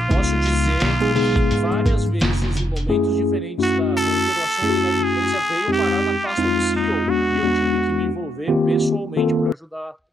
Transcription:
0.00 2.20 F4 loud
0.09 0.77 C#2 loud
0.09 0.68 G#3 medium
0.09 0.68 B3 medium
0.09 0.68 D#4 medium
0.09 0.18 E4 medium
0.09 kick medium
0.09 closed hi-hat medium
0.09 maracas medium
0.17 0.72 F4 medium
0.30 maracas soft
0.46 closed hi-hat medium
0.46 maracas soft
0.66 high conga soft
0.66 maracas soft
0.80 1.47 B1 medium
0.80 snare loud
0.80 closed hi-hat medium
0.80 maracas soft
1.00 1.10 G#3 medium
1.00 1.10 B3 medium
1.00 1.10 D#4 medium
1.00 1.10 G#4 medium
1.00 maracas soft
1.15 2.06 G#3 medium
1.15 2.07 B3 medium
1.15 2.07 D#4 medium
1.15 2.07 G#4 medium
1.15 open hi-hat soft
1.15 low conga medium
1.15 maracas soft
1.36 kick medium
1.36 maracas soft
1.51 2.17 G#2 medium
1.51 closed hi-hat medium
1.51 maracas medium
1.71 high conga medium
1.71 maracas soft
1.85 kick medium
1.85 closed hi-hat medium
1.85 maracas soft
2.06 high conga medium
2.06 maracas soft
2.20 2.87 F1 medium
2.20 snare loud
2.20 closed hi-hat loud
2.20 maracas medium
2.41 snare soft
2.41 maracas soft
2.55 closed hi-hat medium
2.55 low conga medium
2.55 maracas soft
2.76 closed hi-hat soft
2.76 maracas soft
2.89 3.35 F#2 medium
2.89 3.35 A3 medium
2.89 3.35 C#4 medium
2.89 3.36 E4 medium
2.89 3.36 G#4 medium
3.58 4.26 F#2 medium
3.58 4.26 A3 medium
3.58 4.26 C#4 medium
3.58 4.26 E4 medium
3.58 4.27 F#4 medium
3.62 3.77 F#4 medium
3.96 5.05 A4 loud
4.62 5.30 F#2 medium
4.62 5.30 A3 medium
4.62 5.30 C#4 medium
4.62 5.31 E4 medium
4.62 4.71 G#4 medium
4.70 5.34 F#4 medium
5.03 5.71 G#4 loud
5.68 6.14 F2 medium
5.68 6.14 G#3 medium
5.68 6.14 C4 medium
5.68 6.14 D#4 medium
5.68 6.15 G4 medium
5.72 6.28 G4 loud
6.26 6.74 F4 loud
6.37 7.05 F2 medium
6.37 7.05 G#3 medium
6.37 7.05 C4 medium
6.37 7.05 D#4 medium
6.37 6.46 E4 medium
6.45 7.09 F4 medium
6.76 7.11 D#4 medium
7.07 7.37 E2 medium
7.07 7.37 G#3 medium
7.07 7.37 B3 medium
7.07 7.37 D4 medium
7.07 7.37 F#4 medium
7.07 8.13 F#4 medium
7.43 8.10 E2 medium
7.43 8.10 G#3 medium
7.43 8.10 B3 medium
7.43 8.10 D4 medium
7.43 8.10 F#4 medium
8.48 8.94 D#3 medium
8.48 8.94 A#3 medium
8.48 8.94 C4 medium
8.48 8.94 F4 medium
8.48 8.94 G4 medium
9.16 9.52 D#3 medium
9.16 9.52 A#3 medium
9.16 9.52 C4 medium
9.16 9.52 F4 medium
9.16 9.52 A4 loud

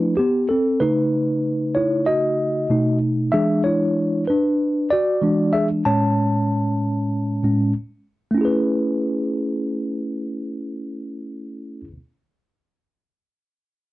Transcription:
0.00 0.14 F3 soft
0.00 0.14 A3 soft
0.00 0.14 D4 medium
0.00 0.15 E4 soft
0.00 0.20 B4 medium
0.17 0.48 B3 medium
0.17 0.47 G4 medium
0.49 0.79 C4 medium
0.49 0.81 A4 medium
0.80 2.66 C#3 medium
0.80 2.66 A3 soft
0.80 2.67 D#4 medium
0.80 1.78 B4 medium
1.75 2.05 E4 medium
1.75 2.04 C#5 medium
2.06 2.98 F#4 medium
2.06 2.97 D#5 medium
2.70 3.30 B2 medium
2.70 3.30 A3 soft
2.70 3.31 D#4 medium
3.32 4.24 E3 soft
3.32 4.24 G#3 soft
3.32 4.24 D4 medium
3.32 3.63 G#4 medium
3.32 3.62 E5 medium
3.64 4.25 E4 medium
3.64 4.24 C#5 medium
4.27 4.88 D4 medium
4.27 4.93 B4 medium
4.90 5.51 F#4 medium
4.90 5.56 D5 medium
5.22 5.82 E3 medium
5.22 5.83 G#3 soft
5.22 5.83 D4 medium
5.53 5.68 G#4 medium
5.53 5.67 E5 medium
5.85 7.42 A2 soft
5.85 7.43 G#3 soft
5.85 7.43 C#4 medium
5.85 7.72 C#5 medium
5.85 7.71 A5 medium
7.43 7.72 A2 soft
7.43 7.72 G#3 soft
7.43 7.72 C#4 soft
8.31 11.80 A3 medium
8.31 11.84 C#4 medium
8.38 11.87 E4 medium
8.38 11.90 G#4 medium
8.45 11.94 B4 medium

